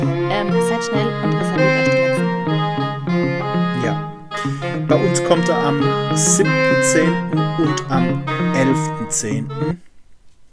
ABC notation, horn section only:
X:1
M:4/4
L:1/16
Q:1/4=99
K:Bbm
V:1 name="Horn section"
[F,F]3 [B,B]3 [A,A]4 [Cc]4 [B,B]2 | [A,A]2 [A,A]2 [F,F]2 [A,A]4 z2 [A,A]2 [F,F]2 | [F,F]3 [B,B]3 [A,A]4 [Cc]4 [B,B]2 | [A,A]2 [G,G]2 [F,F]2 [E,E]6 z2 [B,B]2 |]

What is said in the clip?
Ähm, seid schnell und reserviert euch die letzten. Ja. Bei uns kommt er am 7.10. und am 11.10.